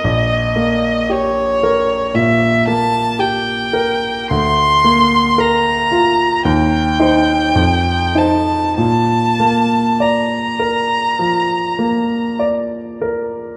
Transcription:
X:1
M:4/4
L:1/8
Q:1/4=54
K:Bb
V:1 name="Violin"
e2 _d2 _f a g2 | c'2 b2 g3 a | a2 b4 z2 |]
V:2 name="Grand piano"
B,,, B, G B B,, B, G B | D,, B, B F E,, [Ec] F,, [Ec] | B,, B, d B F, B, d B |]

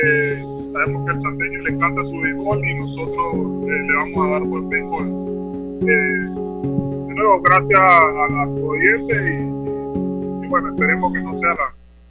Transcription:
X:1
M:6/8
L:1/8
Q:3/8=73
K:F#dor
V:1 name="Handpan"
C G C G C G | C G C G C G | C G C F C G | C G C F C G |
C G C G C G | C G C G C G | C G C F C G |]
V:2 name="Handpan" clef=bass
C,3 C,3 | C,3 C,3 | F,3 F,3 | F,3 F,3 |
C,3 C,3 | C,3 C,3 | F,3 F,3 |]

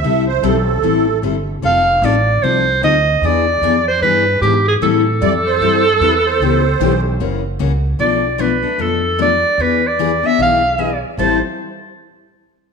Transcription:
X:1
M:4/4
L:1/8
Q:"Swing" 1/4=151
K:Am
V:1 name="Clarinet"
z8 | f2 d2 c2 _e2 | d3 c B2 G ^G | A8- |
A4 z4 | d2 B2 A2 d2 | B d2 e f3 z | a z6 z |]
V:2 name="Accordion"
e c A4 z2 | z8 | z8 | z2 d c2 A B c- |
c3 z4 z | z8 | z8 | c z6 z |]
V:3 name="Steel-string acoustic guitar"
[E,G,CEA] z [E,G,CEA] z [E,G,CEA] z [E,G,CEA] z | [F,C_EA] z [F,CEA] z [F,CEA] z [F,CEA] z | [E,B,D^G] z [E,B,DG] z [E,B,DG] z [E,B,DG] z | [E,G,CEA] z [E,G,CEA] z [E,G,CEA] z [E,G,CEA] z |
[^C,E,B,^CG] z [C,E,B,CG] z [C,E,^A,C^F] z [C,E,A,CF] z | [B,,F,A,DA] z [B,,F,A,DA] [A,DA] [B,,F,A,DA] z [B,,F,A,DA] z | [E,B,D^G] z [E,B,DG] [B,DG] [E,B,DG] z [E,B,DG] z | [A,,E,G,CEA] z6 z |]
V:4 name="Upright bass" clef=bass
C,,2 B,,,2 A,,,2 G,,,2 | F,,,2 A,,,2 C,,2 D,,2 | E,,2 F,,2 G,,2 ^G,,2 | A,,2 F,,2 G,,2 E,,2 |
^C,,2 B,,,2 ^F,,,2 C,,2 | B,,,4 F,,4 | E,,4 B,,,4 | A,,, z6 z |]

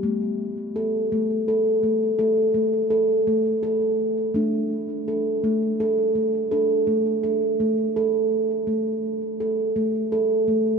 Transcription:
X:1
M:6/8
L:1/8
Q:3/8=56
K:Ddor
V:1 name="Steel tongue drum"
A,2 A A, A A, | A A, A A, A2 | A,2 A A, A A, | A A, A A, A2 |
z2 A A, A A, |]
V:2 name="Steel tongue drum"
z6 | A,6 | D6 | D6 |
A,6 |]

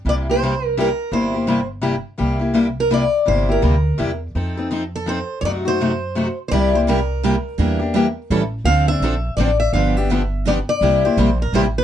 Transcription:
X:1
M:3/4
L:1/16
Q:"Swing" 1/4=167
K:Cmix
V:1 name="Steel-string acoustic guitar"
d2 c6 B4 | c6 z6 | z6 B2 d4 | c2 B8 z2 |
z6 A2 c3- c/2 _d/2 | d2 c8 z3/2 c/2 | d2 c2 B8- | B8 z4 |
f2 e6 d2 e2 | f2 e6 d2 d2- | d2 c4 B2 c2 =B2 |]
V:2 name="Steel-string acoustic guitar"
[C,G,B,EG]2 [B,EG]2 [C,G,B,EG] z3 [C,G,B,EG] z3 | [C,G,B,EG]2 [B,EG]2 [C,G,B,EG] z3 [C,G,B,EG] z3 | [C,G,B,EG]2 [B,EG]2 [C,G,B,EG] z3 [C,G,B,EG] z3 | [C,G,B,EG]2 [B,EG]2 [C,G,B,EG] z3 [C,G,B,EG] z3 |
[F,C_EA]2 [CEA]2 [F,CEA] z3 [F,CEA] z3 | [C,^F,A,^D^F]2 [A,DF]2 [C,F,A,DF] z3 [C,F,A,DF] z3 | [C,G,B,EG]2 [B,EG]2 [C,G,B,EG] z3 [C,G,B,EG] z3 | [E,B,DG]2 [B,DG]2 [E,B,DG] z3 [E,G,^CEA] z3 |
[D,F,CDA]2 [CDA]2 [D,F,CDA] z3 [D,F,CDA] z3 | [D,F,=B,DG]2 [B,DG]2 [D,F,B,DG] z3 [D,F,B,DG] z3 | [C,G,B,EG]2 [B,EG]2 [C,G,B,EG] z3 [C,G,B,EG] z3 |]
V:3 name="Steel-string acoustic guitar"
z12 | z12 | z12 | z12 |
z12 | z12 | [C,G,B,EG]2 z2 [C,G,B,EG] z3 [C,G,B,EG] z3 | [E,G,DEB]2 z2 [E,G,DEB] z3 [E,G,^CEA] z3 |
[D,F,CDA]2 z2 [D,F,CDA] z3 [D,F,CDA] z3 | [D,F,=B,DG]2 z2 [D,F,B,DG] z3 [D,F,B,DG] z3 | [C,G,B,EG]2 z2 [C,G,B,EG] z3 [C,G,B,EG] z3 |]
V:4 name="Upright bass" clef=bass
C,,12 | G,,,12 | C,,12 | G,,,4 D,,4 E,,4 |
F,,12 | ^F,,12 | C,,12 | E,,8 A,,,4 |
D,,4 B,,,4 A,,,4 | G,,,12 | C,,4 B,,,4 A,,,4 |]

